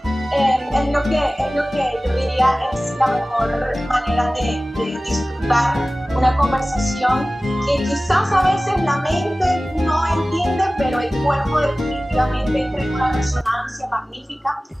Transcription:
0.04 D2 D3 A3 C4 F#4 A4 F#5 B5
0.37 D3 A3 C4 F#4 A4
0.58 F#5 A5
0.70 A1 D3 A3 C4 F#4 A4 D5 F#5
0.92 D5 F#5
1.04 D3 A3 C4 F#4 A4
1.38 G1 D3 F#3 B3 D4 G4 D5 G5
1.72 D3 F#3 B3 D4 G4
1.92 D5 F#5
2.05 D2 D3 F#3 B3 D4 G4 D5 G5
2.26 D5 F#5
2.39 D3 F#3 B3 D4 G4 B4
2.43 E5
2.60 A#4 D5
2.72 A#1 D3 F3 A#3 D4 G#4
3.06 D3 F3 A#3 D4 G#4
3.39 F1 D3 F3 A#3 D4 G#4
3.74 D3 F3 A#3 D4 G#4 F5
4.07 D#2 D#3 G3 A#3 D4 G4 D#5
4.40 D2 D#3 G3 A#3 D4 D#4 G4 G5
4.74 D#2 D#3 G3 A#3 D4 G4 C6
4.95 G4 A#5
5.08 D2 D#3 G3 A#3 D4 G4
5.41 C#2 C#3 E3 B3 C#4 E4 G#4 G#5
5.61 C#4 F#5
5.74 B1 C#3 E3 B3 C#4 G#4
6.08 C#2 C#3 E3 A#3 C#4 F#4 E5
6.41 F#1 C#3 E3 A#3 C#4 F#4 F#5
6.75 G#1 G#3 C4 F4 G#4 F5
6.95 muted upright bass stroke
7.08 A#1 G#3 C4 F4 G#4 G#5
7.42 C2 G#3 C4 F4 G#4 C6
7.75 D#2 G#3 C4 F4 G#4 A#5
8.08 G2 C#3 F3 A#3 F4 G4 A#5
8.29 C#4 G5
8.42 A#2 C#3 F3 A#3 F4 G4
8.76 C3 G3 A#3 E4 G4
9.09 G2 C3 G3 A#3 E4 G4 G5
9.43 F2 F3 C4 D#4 G#4 F5
9.77 D#2 F3 C4 D#4 F4 G#4 G#5
10.10 G2 F3 C4 D#4 G#4 D6
10.31 G#4 C6
10.44 F2 F3 C4 D#4 F4 G#4 G#5
10.78 D#2 D#3 A#3 C#4 D#4 G4 A#4 G5
11.11 C#2 D#3 A#3 C#4 G4 A#4 A#5
11.44 A#1 D#3 A#3 C#4 G4 A#4 C#6
11.65 G#4 C6
11.78 G1 D#3 A#3 C#4 G4 A#4 F5
12.11 G#1 D#3 F#3 B3 D#4 G#4 D#5
12.44 A#1 D#3 F#3 B3 D#4 G#4 F#5
12.78 B1 D#3 F#3 B3 D#4 G#4 F#5
13.11 C#2 D#3 F#3 B3 D#4 G#4
13.32 B3 D#5

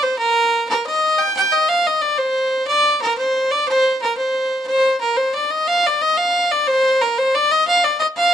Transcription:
0.03 C5
0.19 A#4
0.69 A#4
0.87 D#5
1.19 G5
1.37 G5
1.52 D#5
1.69 F5
1.87 D#5
2.02 D5
2.18 C5
2.67 D5
3.02 A#4
3.18 C5
3.51 D5
3.68 C5
4.02 A#4
4.17 C5
4.67 C5
5.01 A#4
5.17 C5
5.35 D5
5.51 D#5
5.68 F5
5.87 D5
6.02 D#5
6.18 F5
6.51 D5
6.67 C5
7.01 A#4
7.18 C5
7.35 D5
7.52 D#5
7.67 F5
7.84 D5
8.00 D#5
8.17 F5

